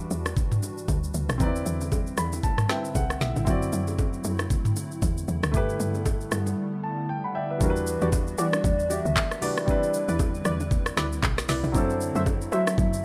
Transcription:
Already playing: analog synth pad E3 G3 D4 F#4 B4, grand piano G3 E4 F#4 D5
0.00 shaker
0.11 log drum bass E2, high bongo, shaker
0.26 cross-stick, low bongo, shaker
0.36 kick, low bongo, low conga, shaker
0.52 mid tom, shaker
0.63 low bongo, shaker
0.78 shaker
0.88 log drum bass D2, kick, high bongo, shaker
1.04 shaker
1.14 log drum bass D2, low conga, shaker
1.29 log drum bass B1, cross-stick, low bongo, shaker
1.38 log drum bass E2, analog synth pad D3 C4 E4, grand piano C4 D#4 B4, kick, low conga, shaker
1.43 grand piano E4 D5
1.56 shaker
1.66 log drum bass E2, shaker
1.81 high bongo, shaker
1.92 kick, high bongo, shaker
2.07 shaker
2.17 log drum bass E2, grand piano B5, cross-stick, high bongo, shaker
2.32 low bongo, shaker
2.43 grand piano A5, kick, low bongo, low conga, shaker
2.58 cross-stick, mid tom, shaker
2.68 grand piano C4 E4 B4 E5 G5, cross-stick, snare, low bongo, shaker
2.85 shaker
2.95 log drum bass C2, grand piano F#5, kick, high bongo, shaker
3.10 cross-stick, shaker
3.21 log drum bass B1, grand piano E5, snare, low conga, shaker
3.36 log drum bass A1, low bongo, shaker
3.45 log drum bass F#2, analog synth pad F#3 A3, grand piano C4 E4 F#4, kick, low conga, shaker
3.50 grand piano D5
3.62 shaker
3.73 log drum bass F#2, shaker
3.87 high bongo, shaker
3.99 kick, high bongo, shaker
4.13 shaker
4.24 log drum bass F#2, high bongo, shaker
4.39 cross-stick, low bongo, shaker
4.50 kick, low bongo, low conga, shaker
4.65 mid tom, shaker
4.76 low bongo, shaker
4.91 shaker
5.02 log drum bass E2, kick, high bongo, shaker
5.18 shaker
5.28 log drum bass E2, low conga, shaker
5.43 log drum bass D2, cross-stick, low bongo, shaker
5.52 log drum bass G2, analog synth pad D3 G3 A3 B3, grand piano A3 E4 G4, kick, low conga, shaker
5.57 grand piano B4
5.69 shaker
5.80 log drum bass G2, shaker
5.95 high bongo, shaker
6.06 kick, high bongo, shaker
6.21 shaker
6.31 log drum bass G2, cross-stick, high bongo, shaker
6.46 low bongo, shaker
6.84 grand piano A5
7.09 grand piano G5
7.24 grand piano F#5 B5
7.35 grand piano D5 E5 G5
7.50 grand piano B4 E5
7.58 log drum bass E2, analog synth pad E3 G3 B3 D4 F#4, grand piano G3 D4 E4, soft synth lead B4, kick, low conga, shaker
7.62 grand piano F#4 A#4
7.70 grand piano B4
7.76 shaker
7.87 shaker
8.01 log drum bass E2, synth stab F#4 G4 D5, high bongo, shaker
8.12 kick, high bongo, shaker
8.27 shaker
8.38 log drum bass E3, synth stab F#4 G4 D5, soft synth lead D5, shaker
8.53 cross-stick, low bongo, shaker
8.64 log drum bass E2, soft synth lead D5, kick, low bongo, low conga, shaker
8.79 shaker
8.90 synth stab F#4 G4 D5, soft synth lead E5, low bongo, shaker
9.05 log drum bass D2, shaker
9.16 kick, clap, high bongo, shaker
9.31 cross-stick, shaker
9.41 grand piano G3 D4 E4 F#4 B4, synth stab F#4 G4 D5, soft synth lead D5, open hi-hat, low conga, shaker
9.57 cross-stick, low bongo, shaker
9.65 analog synth pad D3 C4 E4 B4, grand piano G3 C4 D4, kick, low conga, shaker
9.69 grand piano E4 B4
9.83 shaker
9.94 shaker
10.08 log drum bass E2, synth stab E4 B4 D5, high bongo, shaker
10.19 kick, high bongo, shaker
10.34 shaker
10.45 log drum bass E2, synth stab E4 B4 D5, cross-stick, shaker
10.60 low bongo, shaker
10.71 kick, low bongo, low conga, shaker
10.86 cross-stick, shaker
10.97 log drum bass D2, synth stab E4 B4 D5, cross-stick, snare, low bongo, shaker
11.12 shaker
11.23 log drum bass B1, kick, clap, high bongo, shaker
11.38 cross-stick, snare, shaker
11.48 log drum bass C2, synth stab E4 B4 D5, snare, open hi-hat, low conga, shaker
11.64 log drum bass C2, low bongo, shaker
11.72 log drum bass F#2, grand piano F#3 C4 D4, analog synth pad F#3 A3, kick, low conga, shaker
11.76 grand piano E4 A4, soft synth lead C5
11.90 shaker
12.01 shaker
12.15 log drum bass F#2, synth stab F#4 C5 E5, high bongo, shaker
12.26 kick, high bongo, shaker
12.41 shaker
12.52 log drum bass F#3, synth stab F#4 C5 E5, soft synth lead E5, shaker
12.67 cross-stick, low bongo, shaker
12.78 log drum bass F#2, soft synth lead E5, kick, low bongo, low conga, shaker
12.93 shaker

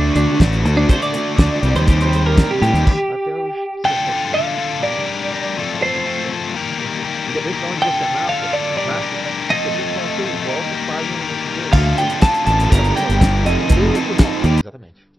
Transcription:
Already playing: distorted electric guitar D3 A3 D4 F#4, clean electric guitar D4
0.15 fingered electric bass D2, clean electric guitar D4, closed hi-hat
0.40 fingered electric bass A1, distorted electric guitar D3 A3 D4 F#4, kick, snare, closed hi-hat
0.53 closed hi-hat
0.65 fingered electric bass D2, distorted electric guitar A3 D4 F#4, closed hi-hat
0.77 clean electric guitar D4
0.88 distorted electric guitar D3 A3 D4 F#4, clean electric guitar C5, kick, closed hi-hat
1.02 clean electric guitar D5, closed hi-hat
1.14 overdriven electric guitar A3, closed hi-hat
1.36 fingered electric bass D2, distorted electric guitar D3 A3 D4 F#4, kick, snare, closed hi-hat
1.62 fingered electric bass C2, distorted electric guitar C3 D#3 G3 C4 G4, closed hi-hat
1.75 fingered electric bass D#2, clean electric guitar C5, closed hi-hat
1.85 distorted electric guitar C3 D#3 G3 C4 G4, kick, closed hi-hat
2.01 clean electric guitar C5, closed hi-hat
2.13 closed hi-hat
2.26 clean electric guitar A#4
2.35 distorted electric guitar C3 D#3 G3 C4 G4, overdriven electric guitar D4, kick, snare, closed hi-hat
2.51 clean electric guitar G4
2.60 fingered electric bass A2, distorted electric guitar G3 C4 G4, clean electric guitar G4, closed hi-hat
2.73 fingered electric bass D#2, closed hi-hat
2.87 kick, crash
3.85 distorted electric guitar D3 D4 F4 A4, clean electric guitar G5
4.10 distorted electric guitar D3 D4 F4 A4
4.34 distorted electric guitar D3 D4 F4 A4, clean electric guitar F5
4.57 distorted electric guitar D3 D4 F4 A4
4.82 distorted electric guitar G3 D4 G4 A#4, clean electric guitar D5
5.06 distorted electric guitar G3 D4 G4 A#4
5.32 distorted electric guitar G3 D4 G4 A#4
5.57 distorted electric guitar F3 A3 C4 F4 A4
5.82 distorted electric guitar F3 A3 C4 F4 A4, clean electric guitar C5
6.06 distorted electric guitar F3 A3 C4 F4 A4
6.31 distorted electric guitar F3 A3 C4 F4 A4
6.55 distorted electric guitar D#3 G3 A#3 G4 A#4
6.78 distorted electric guitar D#3 G3 A#3 G4 A#4
7.03 distorted electric guitar D#3 G3 A#3 G4 A#4
7.28 distorted electric guitar D#3 G3 A#3 G4 A#4
7.52 distorted electric guitar D#3 G3 A#3 G4 A#4
7.77 distorted electric guitar D3 D4 F4 A4
7.82 clean electric guitar G5
8.03 distorted electric guitar D3 D4 F4 A4
8.26 distorted electric guitar D3 D4 F4 A4, clean electric guitar F5
8.52 distorted electric guitar D3 D4 F4 A4, clean electric guitar D5
8.77 distorted electric guitar G3 D4 G4 A#4, clean electric guitar D5
9.01 distorted electric guitar G3 D4 G4 A#4
9.25 distorted electric guitar G3 D4 G4 A#4
9.50 distorted electric guitar F3 A3 C4 F4 A4, clean electric guitar D#5
9.74 distorted electric guitar F3 A3 C4 F4 A4
9.99 distorted electric guitar F3 A3 C4 F4 A4
10.24 distorted electric guitar F3 A3 C4 F4 A4
10.47 distorted electric guitar D#3 G3 A#3 G4 A#4
10.74 distorted electric guitar D#3 G3 A#3 G4 A#4
10.97 distorted electric guitar D#3 G3 A#3 G4 A#4
11.21 distorted electric guitar D#3 G3 A#3 G4 A#4
11.47 distorted electric guitar D#3 G3 A#3 G4 A#4
11.72 fingered electric bass D2, distorted electric guitar D3 D4 F4 A4, overdriven electric guitar F3 A3, clean electric guitar F5, kick, crash
11.96 distorted electric guitar D3 D4 F4 A4, overdriven electric guitar F3 A3, clean electric guitar G5, closed hi-hat
12.10 closed hi-hat
12.21 distorted electric guitar D3 D4 F4 A4, overdriven electric guitar F3 A3, clean electric guitar A5, kick, snare, closed hi-hat
12.34 closed hi-hat
12.46 fingered electric bass A1, distorted electric guitar D3 D4 F4 A4, overdriven electric guitar F3 A3, clean electric guitar A5, closed hi-hat
12.60 closed hi-hat
12.66 distorted electric guitar G3, clean electric guitar A5
12.70 fingered electric bass G1, overdriven electric guitar A#3, distorted electric guitar D4 G4 A#4, clean electric guitar A#5, kick, closed hi-hat
12.84 closed hi-hat
12.95 distorted electric guitar G3 D4 G4 A#4, overdriven electric guitar A#3, clean electric guitar G5, closed hi-hat
13.09 fingered electric bass G1, closed hi-hat
13.20 distorted electric guitar G3 D4 G4 A#4, overdriven electric guitar A#3, kick, snare, closed hi-hat
13.45 fingered electric bass F1, distorted electric guitar F3 A3 C4 F4 A4, overdriven electric guitar D#4, clean electric guitar D#5, closed hi-hat
13.68 fingered electric bass F1, distorted electric guitar F3 A3 C4 F4 A4, overdriven electric guitar D#4, kick, closed hi-hat
13.94 distorted electric guitar F3 A3 C4 F4 A4, overdriven electric guitar D#4, closed hi-hat
14.18 distorted electric guitar F3 A3 C4 F4 A4, overdriven electric guitar D#4, kick, snare, closed hi-hat
14.44 fingered electric bass D#2, distorted electric guitar D#3 G3 A#3 G4 A#4, overdriven electric guitar D#4, closed hi-hat
14.58 closed hi-hat

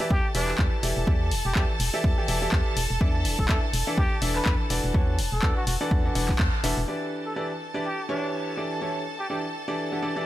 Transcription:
Already playing: violin section A4 A5
0.00 grand piano E3 E4 G4 B4 D5 E5
0.11 fm bass E2, muted trumpet G4, kick
0.35 fm bass E1, grand piano E3 E4 G4 B4 D5 E5, muted trumpet D4, open hi-hat
0.48 clap
0.58 fm bass E2, kick, clap
0.83 fm bass E1, grand piano E3 E4 G4 A4 D5 E5, open hi-hat
0.97 fm bass E1
1.07 fm bass E2, grand piano E3 E4 G4 A4 D5 E5, kick
1.31 fm bass E1, open hi-hat
1.45 fm bass E1, muted trumpet G4
1.55 fm bass E2, grand piano E3 E4 G4 A4 D5 E5, muted trumpet G4, kick, clap
1.80 fm bass E1, open hi-hat
1.94 grand piano E3 E4 G4 A4 D5 E5
2.04 fm bass E2, kick
2.18 grand piano E3 E4 G4 A4 D5 G5
2.28 fm bass E1, grand piano E3 E4 G4 A4 D5 E5, open hi-hat
2.42 grand piano E3 E4 G4 A4 D5 E5
2.52 fm bass E2, kick, clap
2.77 fm bass E1, open hi-hat
2.91 fm bass E1
3.01 fm bass E2, grand piano E3 D4 E4 A4 D5 E5, kick
3.25 fm bass E1, open hi-hat
3.39 fm bass E1, muted trumpet A4, kick
3.49 fm bass E2, grand piano E3 D4 E4 A4 D5 E5, muted trumpet A4, kick, clap
3.73 fm bass E1, open hi-hat
3.87 grand piano E3 D4 E4 A4 D5 E5
3.98 fm bass E2, muted trumpet G4, kick
4.22 fm bass E1, grand piano E3 D4 E4 A4 D5 E5, open hi-hat
4.35 muted trumpet B4, clap
4.45 fm bass E2, kick, clap
4.70 fm bass E1, grand piano E3 D4 F#4 A4 B4 D5, open hi-hat
4.84 fm bass E1
4.94 fm bass E2, grand piano E3 D4 F#4 A4 B4 C#5, kick
5.19 fm bass E1, open hi-hat
5.32 fm bass E1, muted trumpet A4
5.42 fm bass E2, grand piano E3 D4 F#4 A4 B4 D5, kick, clap
5.57 muted trumpet F#4
5.67 fm bass E1, muted trumpet F#4, open hi-hat
5.81 grand piano E3 D4 F#4 A4 B4 D5
5.91 fm bass E2, kick
6.05 grand piano E3 D4 F#4 A4 B4 F#5
6.15 fm bass E1, grand piano E3 D4 F#4 A4 B4 F#5, open hi-hat
6.29 kick, clap
6.39 fm bass E2, kick, clap
6.64 fm bass E1, grand piano E3 D4 F#4 A4 B4 E5, open hi-hat
6.78 fm bass E1
6.88 grand piano E3 D4 E4 G4 B4 D5, violin section A4 A5
7.26 muted trumpet A4
7.36 grand piano E3 D4 E4 G4 B4 D5, muted trumpet A4
7.74 grand piano E3 D4 E4 G4 B4 D5
7.85 muted trumpet G4
8.09 grand piano E3 D4 E4 G4 B4 C#5, muted trumpet D4
8.57 grand piano E3 D4 E4 G4 A4 D5
8.82 grand piano E3 D4 E4 G4 A4 C#5
9.20 muted trumpet G4
9.30 grand piano E3 D4 E4 G4 A4 D5, muted trumpet G4
9.68 grand piano E3 D4 E4 G4 A4 D5
9.92 grand piano E3 D4 E4 G4 A4 F#5
10.02 grand piano E3 D4 E4 G4 A4 D5
10.16 grand piano E3 D4 E4 G4 A4 D5

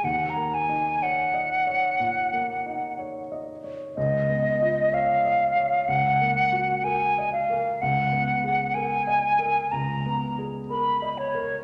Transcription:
0.04 grand piano D#2, flute F#5
0.30 flute A#5
0.36 grand piano A#3
0.54 flute G#5
0.69 grand piano D#4
1.02 grand piano C#5, flute F#5
1.34 grand piano D#5
1.67 grand piano C#5
2.00 grand piano A#2
2.33 grand piano A#3
2.66 grand piano D#4
2.99 grand piano C#5
3.32 grand piano D#5
3.64 grand piano C#5
3.96 grand piano C#2, flute D#5
4.29 grand piano B3
4.62 grand piano F4
4.92 grand piano C#5, flute F5
5.25 grand piano D#5
5.57 grand piano C#5
5.87 grand piano C#2, flute F#5
6.21 grand piano A#3
6.52 grand piano F#4
6.84 grand piano A#4, flute G#5
7.18 grand piano D#5
7.33 flute F5
7.50 grand piano A#4
7.81 grand piano C#2, flute F#5
8.12 grand piano B3
8.44 grand piano G#4
8.74 grand piano A#4, flute G#5
9.07 grand piano D#5
9.39 grand piano A#4
9.72 grand piano C#2, flute A#5
10.06 grand piano B3
10.38 grand piano G#4
10.70 grand piano A#4, flute B5
11.02 grand piano D#5
11.18 flute C#5
11.35 grand piano A#4

